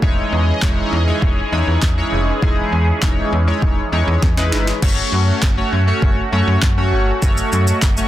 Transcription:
0.02 0.22 E1 loud
0.02 4.78 E3 medium
0.02 0.47 G#3 medium
0.02 4.78 C#4 medium
0.02 0.47 D#4 medium
0.02 0.47 E4 medium
0.02 4.78 G#4 medium
0.02 0.47 C#5 loud
0.02 2.40 D#5 medium
0.02 kick loud
0.32 0.52 E2 loud
0.62 0.82 E1 loud
0.62 0.96 G#3 medium
0.62 0.96 D#4 medium
0.62 0.96 E4 medium
0.62 0.96 C#5 loud
0.62 kick loud
0.62 snare medium
0.62 clap loud
0.92 1.12 E2 loud
1.07 1.41 G#3 medium
1.07 1.41 D#4 medium
1.07 1.41 E4 medium
1.07 1.41 C#5 loud
1.22 1.42 E1 loud
1.22 kick medium
1.52 1.62 E2 loud
1.52 1.86 G#3 medium
1.52 1.86 D#4 medium
1.52 1.86 E4 medium
1.52 1.86 C#5 loud
1.67 1.77 E2 medium
1.82 2.02 E2 medium
1.82 kick loud
1.82 snare loud
1.82 clap loud
1.97 2.31 G#3 medium
1.97 2.31 D#4 medium
1.97 2.31 E4 medium
1.97 2.31 C#5 loud
2.12 2.32 F1 medium
2.42 2.62 E1 loud
2.42 2.87 G#3 medium
2.42 2.87 D#4 medium
2.42 2.87 E4 medium
2.42 2.87 G#4 loud
2.42 kick loud
2.72 2.92 E2 medium
3.02 3.22 E1 loud
3.02 3.36 G#3 medium
3.02 3.36 D#4 medium
3.02 3.36 E4 medium
3.02 3.36 C#5 loud
3.02 kick loud
3.02 snare medium
3.02 clap loud
3.32 3.52 E2 loud
3.47 3.81 G#3 medium
3.47 3.81 D#4 medium
3.47 3.81 E4 medium
3.47 3.81 C#5 loud
3.62 3.82 E1 medium
3.62 kick loud
3.92 4.02 E2 loud
3.92 4.26 G#3 medium
3.92 4.26 D#4 medium
3.92 4.26 E4 medium
3.92 4.26 C#5 loud
4.07 4.17 E2 loud
4.22 4.54 E2 loud
4.22 kick loud
4.22 snare medium
4.37 4.71 G#3 medium
4.37 4.71 D#4 medium
4.37 4.71 E4 medium
4.37 4.71 B4 medium
4.37 snare medium
4.52 4.72 G1 medium
4.52 snare medium
4.67 snare medium
4.82 5.02 F#1 loud
4.82 5.38 A3 medium
4.82 8.07 A3 medium
4.82 5.38 C#4 medium
4.82 7.20 C#4 medium
4.82 8.07 F#4 medium
4.82 5.38 F#4 medium
4.82 5.38 C#5 medium
4.82 kick loud
4.82 crash medium
5.12 5.32 F#2 loud
5.42 5.62 F#1 loud
5.42 kick loud
5.42 snare medium
5.42 clap loud
5.57 5.79 A3 medium
5.57 5.80 C#4 medium
5.57 5.80 F#4 medium
5.57 5.80 C#5 medium
5.72 5.92 F#2 medium
5.87 6.21 A3 medium
5.87 6.21 C#4 medium
5.87 6.21 F#4 medium
5.87 6.21 C#5 loud
6.02 6.22 F#1 loud
6.02 kick medium
6.32 6.42 F#2 loud
6.32 6.66 A3 medium
6.32 6.66 C#4 medium
6.32 6.66 F#4 medium
6.32 6.66 C#5 medium
6.47 6.57 F#2 loud
6.62 6.94 F#2 loud
6.62 kick loud
6.62 snare medium
6.62 clap loud
6.77 7.11 A3 medium
6.77 7.11 C#4 medium
6.77 7.11 F#4 medium
6.77 7.11 C#5 medium
6.92 7.12 G1 loud
7.22 7.42 F#1 loud
7.22 7.78 A3 medium
7.22 7.78 C#4 medium
7.22 7.78 F#4 medium
7.22 7.78 C#5 medium
7.22 8.07 D#5 medium
7.22 kick loud
7.22 shaker medium
7.37 shaker medium
7.52 7.72 F#2 loud
7.52 shaker medium
7.67 shaker medium
7.82 8.02 F#1 loud
7.82 kick loud
7.82 snare medium
7.82 clap loud
7.82 shaker medium
7.97 8.07 A3 medium
7.97 8.07 C#4 medium
7.97 8.07 F#4 medium
7.97 8.07 C#5 medium
7.97 shaker medium

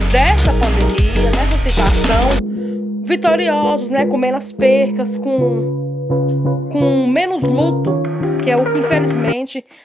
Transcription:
0.00 0.26 F#1 loud
0.00 0.42 F#3 medium
0.00 0.43 D#4 medium
0.00 0.44 G#4 medium
0.00 0.44 A#4 medium
0.00 closed hi-hat soft
0.10 closed hi-hat medium
0.10 ride medium
0.19 ride soft
0.28 0.44 C#2 medium
0.28 closed hi-hat medium
0.28 ride medium
0.37 snare soft
0.44 0.88 A#1 loud
0.44 0.78 F#3 medium
0.44 0.78 D#4 medium
0.44 0.79 G#4 medium
0.44 0.79 A#4 loud
0.44 kick loud
0.44 closed hi-hat medium
0.44 ride medium
0.63 snare loud
0.63 closed hi-hat medium
0.63 ride medium
0.80 0.87 F#3 medium
0.80 0.87 D#4 medium
0.80 0.88 G#4 medium
0.80 0.88 A#4 loud
0.80 closed hi-hat medium
0.80 ride medium
0.90 closed hi-hat soft
0.98 1.59 F#1 loud
0.98 kick loud
0.98 closed hi-hat medium
0.98 ride medium
1.15 1.26 F#3 medium
1.15 1.27 D#4 medium
1.15 1.27 G#4 medium
1.15 1.27 A#4 medium
1.15 closed hi-hat medium
1.15 ride medium
1.33 snare loud
1.33 closed hi-hat medium
1.33 ride medium
1.43 closed hi-hat soft
1.51 closed hi-hat medium
1.51 ride medium
1.60 2.21 D#1 medium
1.69 closed hi-hat medium
1.69 open hi-hat medium
1.77 1.93 F#3 medium
1.77 1.94 D#4 medium
1.77 1.94 G#4 medium
1.77 1.94 A#4 medium
1.77 snare medium
1.86 kick medium
1.86 snare loud
1.86 closed hi-hat medium
1.86 ride medium
1.95 2.19 F#3 medium
1.95 2.20 D#4 medium
1.95 2.20 G#4 medium
1.95 2.20 A#4 medium
1.95 closed hi-hat soft
2.04 snare loud
2.04 closed hi-hat medium
2.04 ride medium
2.13 kick medium
2.21 2.38 F#1 medium
2.21 2.54 G#3 medium
2.21 2.55 F4 medium
2.21 2.55 A#4 medium
2.21 2.56 B4 medium
2.21 closed hi-hat medium
2.21 ride medium
2.30 snare loud
2.30 closed hi-hat soft
2.30 ride medium
2.55 3.25 G#3 medium
2.55 3.25 F4 medium
2.55 3.26 A#4 medium
2.55 3.27 B4 medium
3.27 3.61 G#3 medium
3.27 3.61 F4 medium
3.27 3.61 A#4 medium
3.27 3.61 B4 medium
3.62 3.69 G#3 medium
3.62 3.70 F4 medium
3.62 3.70 A#4 medium
3.62 3.70 B4 medium
3.98 4.09 G#3 medium
3.98 4.09 F4 medium
3.98 4.09 A#4 medium
3.98 4.10 B4 medium
4.58 5.20 G#3 medium
4.58 5.21 F4 medium
4.58 5.21 A#4 medium
4.58 5.22 B4 medium
5.38 6.07 C#3 medium
5.38 6.08 C#4 medium
5.38 6.08 F4 medium
5.38 6.09 B4 medium
6.09 6.43 C#3 medium
6.09 6.43 C#4 medium
6.09 6.44 F4 medium
6.09 6.44 B4 medium
6.44 6.52 C#3 medium
6.44 6.52 C#4 medium
6.44 6.52 F4 medium
6.44 6.53 B4 medium
6.80 6.91 C#3 medium
6.80 6.91 C#4 medium
6.80 6.92 F4 medium
6.80 6.92 B4 medium
7.42 7.58 C#3 medium
7.42 7.58 C#4 medium
7.42 7.59 F4 medium
7.42 7.59 B4 medium
7.59 7.84 C#3 medium
7.59 7.84 C#4 medium
7.59 7.85 F4 medium
7.59 7.85 A#4 medium
7.85 8.19 D#3 medium
7.85 8.20 C#4 medium
7.85 8.20 F4 medium
7.85 8.20 C#5 medium
8.04 ride medium
8.20 8.89 D#3 medium
8.20 8.90 C#4 medium
8.20 8.91 F4 medium
8.20 8.91 G4 medium
8.20 ride medium
8.39 ride medium
8.57 ride medium
8.66 8.82 A#4 medium
8.66 ride soft
8.75 ride medium
8.84 9.05 A#4 medium
8.84 snare soft
8.91 9.25 D#3 medium
8.91 9.26 C#4 medium
8.91 9.26 F4 medium
8.91 9.26 G4 medium
8.91 ride medium
9.10 ride medium
9.27 9.33 D#3 medium
9.27 9.33 C#4 medium
9.27 9.33 F4 medium
9.27 9.33 G4 medium
9.27 9.33 A#4 medium
9.27 ride medium

